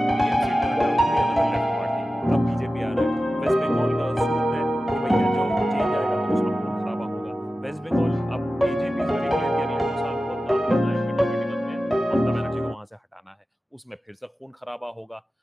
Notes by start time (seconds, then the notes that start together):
Already playing: A#2 G#3 C4 D4 G4 F#5
0.09 G5
0.20 G#5
0.32 G5
0.42 F5
0.62 G5
0.77 A#3 D4 F4 G#4 G#5
0.98 A#5
1.17 G5
1.36 E5
1.54 F5
2.22 D#2 A#2
2.26 F3 C4
2.31 C#4 G5
2.97 D#4 C5
3.46 G4 D#5
3.69 A#2 D#3 A#3 C4 F4
4.17 A#4 G5
4.88 G#4 F5
5.10 G#2 F#3 A#3 A#4 F#5
5.14 C4 F5
5.50 E5
5.57 G#4 F5
5.80 F#4 D#5
6.28 F#3 G#3 A#3 D#4
7.91 D#2 A#2 F3 C4 C#4 F4
8.61 F4 C#5
8.99 D#5
9.09 G#4 F5
9.31 A#4 G5
9.80 G#4 F5
10.49 G4 D#5
10.68 A#2 F3 G#3 C5
10.72 C#4 F4
11.19 F4 C#5
11.91 G4 D#5
12.12 D#2 A#2 G3 C4 C#4 F4